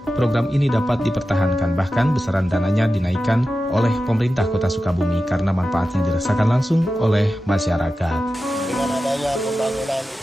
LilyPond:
\new Staff \with { instrumentName = "Upright piano" } { \time 4/4 \key a \mixolydian \tempo 4 = 97 d'4 b8 d'8 cis'4 b4 | d'4 b8 cis'8 b4 a4 | d'4 b8 cis'8 b4 a4 | d'4 b8 cis'8 b4 a4 | }